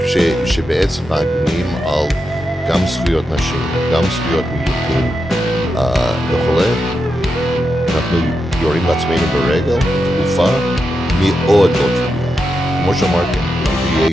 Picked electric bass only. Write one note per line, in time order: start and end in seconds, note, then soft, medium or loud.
0.00 0.14 F#1 medium
0.18 0.47 B1 medium
0.50 0.80 E1 medium
0.83 1.42 E1 medium
1.46 1.76 B1 medium
1.77 2.07 E1 medium
2.10 2.70 F#1 medium
2.72 3.03 B1 medium
3.06 3.36 E1 medium
3.38 3.99 E1 medium
4.02 4.32 B1 medium
4.34 4.64 E1 medium
4.66 4.96 E1 medium
4.99 5.29 E1 medium
5.30 5.60 A1 medium
5.63 5.93 E1 medium
5.96 6.56 E1 medium
6.59 6.89 B1 medium
6.92 7.22 E1 medium
7.24 7.54 E1 medium
7.56 7.86 E1 medium
7.88 8.18 A1 medium
8.20 8.50 E1 medium
8.53 9.13 E1 medium
9.16 9.46 B1 loud
9.49 9.79 E1 medium
9.81 10.41 F#1 medium
10.46 10.75 B1 medium
10.77 11.07 E1 medium
11.10 11.70 E1 medium
11.73 12.03 B1 medium
12.05 12.35 E1 medium
12.38 12.98 F#1 medium
13.00 13.30 B1 medium
13.33 13.63 E1 medium
13.66 13.96 C2 medium
13.96 14.08 C2 medium